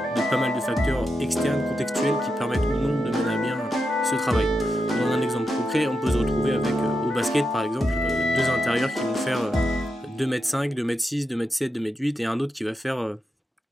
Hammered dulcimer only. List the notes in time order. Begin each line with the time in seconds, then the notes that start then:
Already playing: B2 G#3
0.17 G#3 B3 D4
1.35 B2 G#3 E4
1.95 G#3 B3 D4
3.13 A3 C4 E4
3.71 A3 C4 D4
4.89 A3 C4 E4
5.48 A3 C4 E4
6.63 A3 D4 F4
7.21 A3 D4 F4
8.37 G#3 B3 E4
8.95 G#3 B3 E4
9.53 G#3 B3 E4